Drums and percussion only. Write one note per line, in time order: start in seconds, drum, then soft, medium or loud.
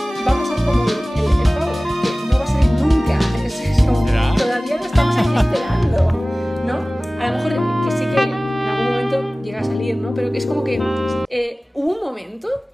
0.15 snare soft
0.15 closed hi-hat soft
0.29 kick medium
0.29 closed hi-hat medium
0.44 closed hi-hat medium
0.57 closed hi-hat medium
0.73 kick medium
0.73 closed hi-hat soft
0.87 snare loud
1.04 closed hi-hat soft
1.16 open hi-hat medium
1.32 kick medium
1.32 closed hi-hat medium
1.45 kick loud
1.45 closed hi-hat medium
1.61 closed hi-hat soft
1.74 closed hi-hat medium
1.89 closed hi-hat soft
2.03 snare loud
2.18 closed hi-hat soft
2.32 kick medium
2.32 closed hi-hat medium
2.48 closed hi-hat soft
2.62 kick medium
2.62 closed hi-hat medium
2.78 closed hi-hat medium
2.90 kick medium
2.90 closed hi-hat medium
3.07 closed hi-hat soft
3.20 snare loud
3.37 closed hi-hat medium
3.50 snare soft
3.50 open hi-hat medium
3.66 closed hi-hat medium
3.78 kick loud
3.78 closed hi-hat medium
3.95 closed hi-hat medium
4.07 closed hi-hat medium
4.23 closed hi-hat soft
4.37 snare loud
4.52 closed hi-hat medium
4.66 closed hi-hat medium
4.82 snare soft
4.82 closed hi-hat soft
4.95 kick medium
4.95 closed hi-hat medium
5.11 closed hi-hat medium
5.24 closed hi-hat medium
5.40 kick medium
5.40 closed hi-hat soft
5.54 snare medium
5.83 mid tom medium
5.98 floor tom medium